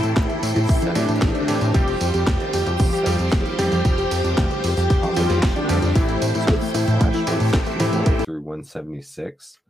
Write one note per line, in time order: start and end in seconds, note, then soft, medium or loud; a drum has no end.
0.00 0.14 A2 medium
0.00 0.92 E3 medium
0.00 0.92 A3 medium
0.00 0.92 C4 medium
0.00 0.10 E4 loud
0.00 1.70 E4 medium
0.00 0.92 G4 medium
0.00 1.70 A4 medium
0.00 8.25 C5 medium
0.00 1.70 G5 medium
0.00 closed hi-hat soft
0.00 tambourine soft
0.00 downlifter medium
0.16 0.27 A1 loud
0.16 0.50 E4 loud
0.16 kick loud
0.16 snare loud
0.16 clap loud
0.16 closed hi-hat medium
0.16 tambourine soft
0.30 closed hi-hat soft
0.30 tambourine soft
0.43 0.53 A2 loud
0.43 open hi-hat loud
0.43 tambourine medium
0.56 0.67 A2 loud
0.56 0.89 E4 medium
0.56 closed hi-hat soft
0.56 tambourine soft
0.69 0.80 A1 medium
0.69 kick loud
0.69 closed hi-hat medium
0.69 tambourine soft
0.82 closed hi-hat soft
0.82 tambourine soft
0.82 high conga medium
0.95 1.06 A2 loud
0.95 1.45 E3 medium
0.95 1.45 A3 medium
0.95 1.45 C4 medium
0.95 1.28 D4 loud
0.95 1.45 G4 loud
0.95 open hi-hat loud
0.95 tambourine medium
1.09 1.19 A2 loud
1.09 closed hi-hat soft
1.09 tambourine soft
1.22 1.32 A1 loud
1.22 kick loud
1.22 snare loud
1.22 clap medium
1.22 closed hi-hat medium
1.22 tambourine soft
1.35 1.68 D4 loud
1.35 closed hi-hat soft
1.35 tambourine soft
1.48 1.59 A2 medium
1.48 1.71 E3 loud
1.48 1.71 A3 medium
1.48 1.71 C4 medium
1.48 1.71 G4 loud
1.48 open hi-hat loud
1.48 tambourine medium
1.61 1.72 A2 loud
1.61 closed hi-hat soft
1.61 tambourine soft
1.74 1.96 F1 loud
1.74 3.03 F3 medium
1.74 3.03 G3 medium
1.74 3.03 C4 medium
1.74 5.91 F4 medium
1.74 5.91 G4 medium
1.74 3.03 G4 medium
1.74 2.08 G4 loud
1.74 8.25 G5 medium
1.74 kick loud
1.74 closed hi-hat loud
1.74 tambourine soft
1.88 closed hi-hat soft
1.88 tambourine soft
2.01 2.11 F2 loud
2.01 open hi-hat loud
2.01 tambourine medium
2.14 2.25 F2 medium
2.14 2.47 G4 loud
2.14 closed hi-hat soft
2.14 tambourine soft
2.27 2.38 F1 loud
2.27 kick loud
2.27 snare loud
2.27 clap medium
2.27 closed hi-hat loud
2.27 tambourine soft
2.40 closed hi-hat soft
2.40 tambourine soft
2.53 2.64 F2 loud
2.53 2.87 G4 loud
2.53 open hi-hat loud
2.53 tambourine medium
2.66 2.77 F2 loud
2.66 closed hi-hat soft
2.66 tambourine soft
2.80 2.90 F1 loud
2.80 kick loud
2.80 closed hi-hat medium
2.80 tambourine soft
2.80 high conga medium
2.93 3.15 G4 medium
2.93 closed hi-hat soft
2.93 tambourine soft
3.06 3.17 F2 medium
3.06 3.55 F3 medium
3.06 3.55 G3 medium
3.06 3.55 C4 medium
3.06 3.55 G4 loud
3.06 open hi-hat loud
3.06 tambourine medium
3.19 3.30 F2 medium
3.19 closed hi-hat soft
3.19 tambourine soft
3.32 3.43 F1 medium
3.32 kick loud
3.32 snare loud
3.32 clap medium
3.32 closed hi-hat medium
3.32 tambourine soft
3.46 closed hi-hat soft
3.46 tambourine soft
3.59 3.69 F2 medium
3.59 3.82 F3 loud
3.59 3.82 G3 medium
3.59 3.82 C4 medium
3.59 3.92 G4 loud
3.59 3.82 G4 loud
3.59 open hi-hat loud
3.59 tambourine medium
3.59 high conga medium
3.72 3.82 F2 loud
3.72 closed hi-hat soft
3.72 tambourine soft
3.85 4.06 F1 loud
3.85 5.13 F3 medium
3.85 5.13 G3 medium
3.85 5.13 C4 medium
3.85 5.13 G4 medium
3.85 kick loud
3.85 closed hi-hat medium
3.85 tambourine soft
3.98 4.31 G4 loud
3.98 closed hi-hat soft
3.98 tambourine soft
4.11 4.22 F2 loud
4.11 open hi-hat loud
4.11 tambourine medium
4.24 4.35 F2 medium
4.24 closed hi-hat soft
4.24 tambourine soft
4.37 4.48 F1 loud
4.37 4.71 G4 medium
4.37 kick loud
4.37 snare loud
4.37 clap medium
4.37 closed hi-hat medium
4.37 tambourine soft
4.51 closed hi-hat soft
4.51 tambourine soft
4.64 4.74 F2 loud
4.64 open hi-hat loud
4.64 tambourine medium
4.77 4.88 F2 loud
4.77 5.10 G4 medium
4.77 closed hi-hat soft
4.77 tambourine soft
4.90 5.01 F1 medium
4.90 kick loud
4.90 closed hi-hat medium
4.90 tambourine soft
5.03 closed hi-hat soft
5.03 tambourine soft
5.03 high conga medium
5.16 5.27 F2 loud
5.16 5.66 F3 medium
5.16 5.66 G3 medium
5.16 5.66 C4 medium
5.16 5.50 F4 medium
5.16 5.66 G4 loud
5.16 open hi-hat loud
5.16 tambourine medium
5.30 5.40 F2 loud
5.30 snare soft
5.30 closed hi-hat soft
5.30 tambourine soft
5.43 5.53 F1 loud
5.43 kick loud
5.43 snare loud
5.43 clap medium
5.43 closed hi-hat medium
5.43 tambourine soft
5.56 5.89 D4 loud
5.56 closed hi-hat soft
5.56 tambourine soft
5.69 5.80 F2 medium
5.69 5.92 F3 loud
5.69 5.92 G3 medium
5.69 5.92 C4 medium
5.69 5.92 G4 loud
5.69 open hi-hat loud
5.69 tambourine medium
5.82 5.93 F2 medium
5.82 closed hi-hat soft
5.82 tambourine soft
5.95 6.17 A1 loud
5.95 7.24 E3 medium
5.95 7.24 A3 medium
5.95 6.08 A3 medium
5.95 7.24 C4 medium
5.95 8.25 E4 medium
5.95 6.29 E4 loud
5.95 7.24 G4 medium
5.95 8.25 A4 medium
5.95 kick loud
5.95 closed hi-hat medium
5.95 tambourine soft
6.09 6.14 A3 loud
6.09 closed hi-hat soft
6.09 tambourine soft
6.22 6.32 A2 loud
6.22 6.28 C4 loud
6.22 open hi-hat loud
6.22 tambourine medium
6.35 6.44 A2 medium
6.35 6.46 A2 medium
6.35 6.68 E4 loud
6.35 closed hi-hat soft
6.35 tambourine soft
6.48 6.59 A1 loud
6.48 6.60 A3 medium
6.48 kick loud
6.48 snare loud
6.48 clap medium
6.48 closed hi-hat medium
6.48 tambourine soft
6.61 6.67 A3 loud
6.61 closed hi-hat soft
6.61 tambourine soft
6.74 6.85 A2 loud
6.74 6.80 C4 loud
6.74 7.08 E4 loud
6.74 open hi-hat loud
6.74 tambourine medium
6.88 6.97 A2 medium
6.88 6.98 A2 loud
6.88 closed hi-hat soft
6.88 tambourine soft
7.01 7.11 A1 loud
7.01 7.13 A3 medium
7.01 kick loud
7.01 closed hi-hat medium
7.01 tambourine soft
7.01 high conga medium
7.14 7.20 A3 loud
7.14 7.36 E4 medium
7.14 closed hi-hat soft
7.14 tambourine soft
7.27 7.38 A2 medium
7.27 7.76 E3 medium
7.27 7.76 A3 medium
7.27 7.76 C4 medium
7.27 7.33 C4 loud
7.27 7.76 G4 loud
7.27 open hi-hat loud
7.27 tambourine medium
7.40 7.51 A2 medium
7.40 7.50 A2 medium
7.40 closed hi-hat soft
7.40 tambourine soft
7.53 7.64 A1 medium
7.53 7.65 A3 medium
7.53 kick loud
7.53 snare loud
7.53 clap medium
7.53 closed hi-hat medium
7.53 tambourine soft
7.67 7.72 A3 loud
7.67 closed hi-hat soft
7.67 tambourine soft
7.80 7.90 A2 medium
7.80 8.03 E3 medium
7.80 8.03 A3 medium
7.80 8.03 C4 medium
7.80 7.85 C4 loud
7.80 8.13 E4 loud
7.80 8.03 G4 loud
7.80 open hi-hat loud
7.80 tambourine medium
7.80 high conga medium
7.93 8.03 A2 medium
7.93 8.02 A2 medium
7.93 closed hi-hat soft
7.93 tambourine soft
8.06 8.25 A1 loud
8.06 8.25 E3 medium
8.06 8.25 A3 medium
8.06 8.18 A3 medium
8.06 8.25 C4 medium
8.06 8.25 G4 medium
8.06 kick loud
8.06 closed hi-hat medium
8.06 tambourine soft
8.19 8.25 A3 loud
8.19 8.25 E4 loud
8.19 closed hi-hat soft
8.19 tambourine soft